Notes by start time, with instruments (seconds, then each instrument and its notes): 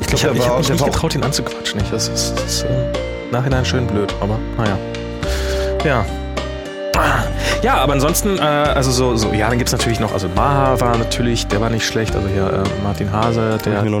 Already playing: steel-string acoustic guitar A#4
0.07 upright bass A#1, steel-string acoustic guitar D#3 G3 A#3 D#4 A#4, kick, ride
0.37 steel-string acoustic guitar A#4
0.65 steel-string acoustic guitar G3 A#3 D#4 A#4, cross-stick, ride
0.94 steel-string acoustic guitar A#3 D#4 A#4
1.22 steel-string acoustic guitar G3 A#3 D#4 A#4, cross-stick, ride
1.51 ride
1.79 upright bass A#1, steel-string acoustic guitar A#2 D3 F3 A#3 D4 F4 A#4, kick, ride
2.37 steel-string acoustic guitar F3 A#3 D4 A#4 D5, cross-stick, ride
2.65 steel-string acoustic guitar F3 A#3 D4 A#4
2.93 steel-string acoustic guitar F3 A#3 D4 A#4 C5, cross-stick, ride
3.22 steel-string acoustic guitar F3 A#3 D4 A#4
3.50 upright bass F2, steel-string acoustic guitar A#2 D3 F3 A#3 D4 A#4, kick, ride
4.07 upright bass G#1, steel-string acoustic guitar F3 A#3 D4 A#4, cross-stick, ride
4.36 steel-string acoustic guitar F3 A#3 D4 A#4
4.65 upright bass A#1, steel-string acoustic guitar F3 A#3 D4 A#4, cross-stick, ride
4.94 ride
5.22 upright bass C2, steel-string acoustic guitar C3 D#3 G3 C4 D4 G4 D5, kick, ride
5.79 steel-string acoustic guitar G3 C4 D4 G4 F5, cross-stick, ride
6.08 steel-string acoustic guitar G3 C4 D4 G4 G5
6.36 steel-string acoustic guitar G3 C4 D4 G4 D#5, cross-stick, ride
6.65 steel-string acoustic guitar D5
6.93 upright bass G1, steel-string acoustic guitar C3 D#3 G3 C4 D4 G4 C5, kick, ride
7.23 steel-string acoustic guitar D5
7.51 steel-string acoustic guitar G3 C4 D4 G4 D5, cross-stick, ride
8.08 steel-string acoustic guitar G3 C4 D4 G4, cross-stick, ride
8.35 steel-string acoustic guitar G3 C4 D4 G4, ride
8.65 upright bass C2, steel-string acoustic guitar C3 D#3 G3 C4 G4 D#5, kick, ride
9.22 steel-string acoustic guitar G3 C4 D4 G4 G5, cross-stick, ride
9.50 steel-string acoustic guitar A#5
9.78 steel-string acoustic guitar G3 C4 D4 G4 F5, cross-stick, ride
10.08 steel-string acoustic guitar D#5
10.36 upright bass G1, steel-string acoustic guitar C3 D#3 G3 C4 D4 G4 D5, kick, ride
10.66 steel-string acoustic guitar D#5
10.93 steel-string acoustic guitar G3 C4 D4 G4 D#5, cross-stick, ride
11.21 steel-string acoustic guitar G3 C4 D4 G4
11.51 steel-string acoustic guitar G3 C4 D4 G4, cross-stick, ride
11.80 ride
12.08 upright bass D#2, steel-string acoustic guitar D#3 G3 A#3 D#4 G4, kick, ride
12.65 steel-string acoustic guitar G3 A#3 D#4 G4 D#5, cross-stick, ride
13.22 steel-string acoustic guitar G3 A#3 D#4 G4 C5, cross-stick, ride
13.50 steel-string acoustic guitar A#3 D#4 G4 A#4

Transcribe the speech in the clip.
Ich Ich, glaub, ich habe mich nicht getraut, ihn anzuquatschen. Ich, das ist, das ist ähm, nachhinein schön blöd, aber naja. Ja. Ja, aber ansonsten, äh, also so, so, ja, dann gibt's natürlich noch, also Maha war natürlich, der war nicht schlecht, also hier äh, Martin Hase, Hab ich mir der, noch